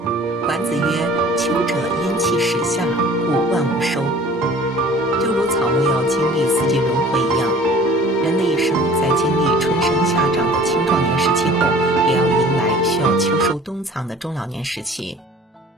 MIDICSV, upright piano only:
0, 0, Header, 1, 2, 480
1, 0, Start_track
1, 0, Key_signature, -2, "major"
1, 0, Tempo, 727273
1, 30, Time_signature, 6, 3, 24, 8
1, 4349, Tempo, 715990
1, 9010, End_track
2, 0, Start_track
2, 0, Title_t, "Upright piano"
2, 0, Program_c, 0, 0
2, 0, Control_c, 0, 64, 127
2, 25, Note_on_c, 0, 46, 61
2, 42, Control_c, 0, 64, 0
2, 42, Note_on_c, 0, 86, 73
2, 155, Note_on_c, 0, 70, 48
2, 157, Control_c, 0, 64, 127
2, 266, Note_off_c, 0, 86, 0
2, 275, Note_on_c, 0, 65, 52
2, 285, Note_on_c, 0, 87, 82
2, 351, Note_off_c, 0, 70, 0
2, 394, Note_on_c, 0, 58, 51
2, 471, Note_off_c, 0, 65, 0
2, 509, Note_off_c, 0, 87, 0
2, 512, Note_on_c, 0, 53, 48
2, 543, Note_on_c, 0, 89, 90
2, 591, Note_off_c, 0, 58, 0
2, 639, Note_on_c, 0, 70, 46
2, 709, Note_off_c, 0, 53, 0
2, 757, Note_off_c, 0, 89, 0
2, 760, Note_on_c, 0, 65, 54
2, 781, Note_on_c, 0, 86, 92
2, 832, Note_off_c, 0, 70, 0
2, 883, Note_on_c, 0, 58, 54
2, 953, Note_off_c, 0, 65, 0
2, 995, Note_on_c, 0, 53, 49
2, 996, Note_off_c, 0, 86, 0
2, 1022, Note_on_c, 0, 87, 83
2, 1075, Note_off_c, 0, 58, 0
2, 1114, Note_on_c, 0, 65, 42
2, 1191, Note_off_c, 0, 53, 0
2, 1237, Note_off_c, 0, 87, 0
2, 1242, Note_on_c, 0, 67, 41
2, 1258, Note_on_c, 0, 86, 73
2, 1311, Note_off_c, 0, 65, 0
2, 1362, Note_on_c, 0, 65, 50
2, 1363, Note_off_c, 0, 67, 0
2, 1455, Note_off_c, 0, 46, 0
2, 1467, Note_off_c, 0, 86, 0
2, 1477, Note_on_c, 0, 86, 92
2, 1480, Note_on_c, 0, 46, 63
2, 1495, Control_c, 0, 64, 0
2, 1554, Note_off_c, 0, 65, 0
2, 1596, Control_c, 0, 64, 127
2, 1606, Note_on_c, 0, 70, 44
2, 1702, Note_off_c, 0, 86, 0
2, 1727, Note_on_c, 0, 65, 51
2, 1731, Note_on_c, 0, 84, 83
2, 1795, Note_off_c, 0, 70, 0
2, 1848, Note_on_c, 0, 58, 53
2, 1916, Note_off_c, 0, 65, 0
2, 1950, Note_off_c, 0, 84, 0
2, 1971, Note_on_c, 0, 53, 49
2, 1971, Note_on_c, 0, 86, 94
2, 2038, Note_off_c, 0, 58, 0
2, 2089, Note_on_c, 0, 70, 47
2, 2160, Note_off_c, 0, 53, 0
2, 2191, Note_off_c, 0, 86, 0
2, 2199, Note_on_c, 0, 79, 79
2, 2209, Note_on_c, 0, 65, 61
2, 2278, Note_off_c, 0, 70, 0
2, 2320, Note_on_c, 0, 58, 58
2, 2397, Note_off_c, 0, 65, 0
2, 2423, Note_off_c, 0, 79, 0
2, 2442, Note_on_c, 0, 53, 53
2, 2448, Note_on_c, 0, 81, 67
2, 2511, Note_off_c, 0, 58, 0
2, 2565, Note_on_c, 0, 65, 48
2, 2632, Note_off_c, 0, 53, 0
2, 2666, Note_off_c, 0, 81, 0
2, 2675, Note_on_c, 0, 82, 79
2, 2680, Note_on_c, 0, 67, 40
2, 2753, Note_off_c, 0, 65, 0
2, 2798, Note_off_c, 0, 67, 0
2, 2802, Note_on_c, 0, 65, 46
2, 2890, Note_off_c, 0, 46, 0
2, 2899, Note_off_c, 0, 82, 0
2, 2914, Note_on_c, 0, 84, 95
2, 2918, Note_on_c, 0, 36, 64
2, 2919, Note_off_c, 0, 65, 0
2, 2928, Control_c, 0, 64, 0
2, 3031, Control_c, 0, 64, 127
2, 3044, Note_on_c, 0, 70, 47
2, 3138, Note_off_c, 0, 84, 0
2, 3154, Note_on_c, 0, 86, 90
2, 3171, Note_on_c, 0, 67, 55
2, 3232, Note_off_c, 0, 70, 0
2, 3286, Note_on_c, 0, 64, 53
2, 3355, Note_off_c, 0, 67, 0
2, 3377, Note_off_c, 0, 86, 0
2, 3384, Note_on_c, 0, 88, 96
2, 3410, Note_on_c, 0, 55, 55
2, 3472, Note_off_c, 0, 64, 0
2, 3514, Note_on_c, 0, 70, 49
2, 3593, Note_off_c, 0, 55, 0
2, 3611, Note_off_c, 0, 88, 0
2, 3621, Note_on_c, 0, 84, 90
2, 3648, Note_on_c, 0, 67, 65
2, 3705, Note_off_c, 0, 70, 0
2, 3738, Note_off_c, 0, 84, 0
2, 3741, Note_on_c, 0, 88, 79
2, 3761, Note_on_c, 0, 64, 58
2, 3832, Note_off_c, 0, 67, 0
2, 3858, Note_off_c, 0, 88, 0
2, 3866, Note_on_c, 0, 86, 96
2, 3882, Note_on_c, 0, 55, 53
2, 3948, Note_off_c, 0, 64, 0
2, 4002, Note_on_c, 0, 64, 51
2, 4068, Note_off_c, 0, 55, 0
2, 4091, Note_off_c, 0, 86, 0
2, 4109, Note_on_c, 0, 84, 83
2, 4119, Note_on_c, 0, 65, 48
2, 4188, Note_off_c, 0, 64, 0
2, 4234, Note_off_c, 0, 65, 0
2, 4237, Note_on_c, 0, 64, 55
2, 4323, Note_off_c, 0, 36, 0
2, 4328, Note_off_c, 0, 84, 0
2, 4338, Note_on_c, 0, 84, 89
2, 4354, Note_on_c, 0, 36, 65
2, 4360, Control_c, 0, 64, 0
2, 4424, Note_off_c, 0, 64, 0
2, 4482, Control_c, 0, 64, 127
2, 4482, Note_on_c, 0, 70, 58
2, 4565, Note_off_c, 0, 84, 0
2, 4588, Note_on_c, 0, 67, 61
2, 4589, Note_on_c, 0, 82, 96
2, 4666, Note_off_c, 0, 70, 0
2, 4699, Note_off_c, 0, 82, 0
2, 4715, Note_on_c, 0, 64, 61
2, 4717, Note_on_c, 0, 86, 91
2, 4779, Note_off_c, 0, 67, 0
2, 4824, Note_off_c, 0, 86, 0
2, 4828, Note_on_c, 0, 84, 118
2, 4831, Note_on_c, 0, 55, 65
2, 4902, Note_off_c, 0, 64, 0
2, 4946, Note_on_c, 0, 70, 56
2, 5020, Note_off_c, 0, 55, 0
2, 5050, Note_off_c, 0, 84, 0
2, 5059, Note_on_c, 0, 81, 94
2, 5070, Note_on_c, 0, 67, 65
2, 5138, Note_off_c, 0, 70, 0
2, 5192, Note_on_c, 0, 64, 66
2, 5260, Note_off_c, 0, 67, 0
2, 5286, Note_off_c, 0, 81, 0
2, 5312, Note_on_c, 0, 55, 65
2, 5382, Note_off_c, 0, 64, 0
2, 5430, Note_on_c, 0, 64, 64
2, 5503, Note_off_c, 0, 55, 0
2, 5560, Note_on_c, 0, 65, 54
2, 5623, Note_off_c, 0, 64, 0
2, 5676, Note_off_c, 0, 65, 0
2, 5678, Note_on_c, 0, 64, 67
2, 5768, Note_off_c, 0, 36, 0
2, 5792, Note_on_c, 0, 41, 76
2, 5795, Note_on_c, 0, 84, 106
2, 5796, Note_off_c, 0, 64, 0
2, 5804, Control_c, 0, 64, 0
2, 5909, Control_c, 0, 64, 127
2, 5917, Note_on_c, 0, 69, 70
2, 6020, Note_off_c, 0, 84, 0
2, 6030, Note_on_c, 0, 65, 74
2, 6034, Note_on_c, 0, 86, 113
2, 6110, Note_off_c, 0, 69, 0
2, 6156, Note_on_c, 0, 53, 63
2, 6226, Note_off_c, 0, 65, 0
2, 6260, Note_off_c, 0, 86, 0
2, 6275, Note_on_c, 0, 87, 117
2, 6281, Note_on_c, 0, 48, 70
2, 6348, Note_off_c, 0, 53, 0
2, 6399, Note_on_c, 0, 69, 61
2, 6471, Note_off_c, 0, 48, 0
2, 6498, Note_off_c, 0, 87, 0
2, 6516, Note_on_c, 0, 65, 81
2, 6516, Note_on_c, 0, 84, 118
2, 6589, Note_off_c, 0, 69, 0
2, 6644, Note_on_c, 0, 53, 78
2, 6708, Note_off_c, 0, 65, 0
2, 6739, Note_off_c, 0, 84, 0
2, 6754, Note_on_c, 0, 86, 117
2, 6769, Note_on_c, 0, 48, 72
2, 6831, Note_off_c, 0, 53, 0
2, 6885, Note_on_c, 0, 65, 68
2, 6954, Note_off_c, 0, 48, 0
2, 6978, Note_off_c, 0, 86, 0
2, 6993, Note_on_c, 0, 84, 102
2, 6996, Note_on_c, 0, 67, 59
2, 7072, Note_off_c, 0, 65, 0
2, 7115, Note_off_c, 0, 67, 0
2, 7121, Note_on_c, 0, 65, 69
2, 7207, Note_off_c, 0, 41, 0
2, 7217, Note_off_c, 0, 84, 0
2, 7231, Note_on_c, 0, 86, 117
2, 7242, Note_on_c, 0, 41, 90
2, 7247, Control_c, 0, 64, 0
2, 7309, Note_off_c, 0, 65, 0
2, 7339, Control_c, 0, 64, 127
2, 7361, Note_on_c, 0, 69, 64
2, 7455, Note_off_c, 0, 86, 0
2, 7476, Note_on_c, 0, 87, 116
2, 7481, Note_on_c, 0, 65, 69
2, 7549, Note_off_c, 0, 69, 0
2, 7606, Note_on_c, 0, 53, 72
2, 7668, Note_off_c, 0, 65, 0
2, 7697, Note_off_c, 0, 87, 0
2, 7712, Note_on_c, 0, 89, 127
2, 7722, Note_on_c, 0, 48, 72
2, 7790, Note_off_c, 0, 53, 0
2, 7836, Note_on_c, 0, 69, 70
2, 7908, Note_off_c, 0, 48, 0
2, 7934, Note_off_c, 0, 89, 0
2, 7950, Note_on_c, 0, 65, 86
2, 7953, Note_on_c, 0, 81, 117
2, 8024, Note_off_c, 0, 69, 0
2, 8072, Note_on_c, 0, 53, 75
2, 8141, Note_off_c, 0, 65, 0
2, 8174, Note_off_c, 0, 81, 0
2, 8184, Note_on_c, 0, 82, 113
2, 8190, Note_on_c, 0, 48, 71
2, 8263, Note_off_c, 0, 53, 0
2, 8316, Note_on_c, 0, 65, 64
2, 8382, Note_off_c, 0, 48, 0
2, 8410, Note_off_c, 0, 82, 0
2, 8438, Note_on_c, 0, 84, 99
2, 8439, Note_on_c, 0, 67, 57
2, 8505, Note_off_c, 0, 65, 0
2, 8555, Note_off_c, 0, 67, 0
2, 8562, Note_on_c, 0, 65, 71
2, 8647, Note_off_c, 0, 41, 0
2, 8658, Note_off_c, 0, 84, 0
2, 8676, Note_off_c, 0, 65, 0
2, 8678, Note_on_c, 0, 43, 89
2, 8679, Note_on_c, 0, 86, 115
2, 8682, Control_c, 0, 64, 0
2, 8793, Control_c, 0, 64, 127
2, 8801, Note_on_c, 0, 70, 66
2, 8898, Note_off_c, 0, 86, 0
2, 8918, Note_on_c, 0, 87, 117
2, 8927, Note_on_c, 0, 65, 68
2, 8989, Note_off_c, 0, 70, 0
2, 9010, Note_off_c, 0, 43, 0
2, 9010, Note_off_c, 0, 65, 0
2, 9010, Note_off_c, 0, 87, 0
2, 9010, End_track
0, 0, End_of_file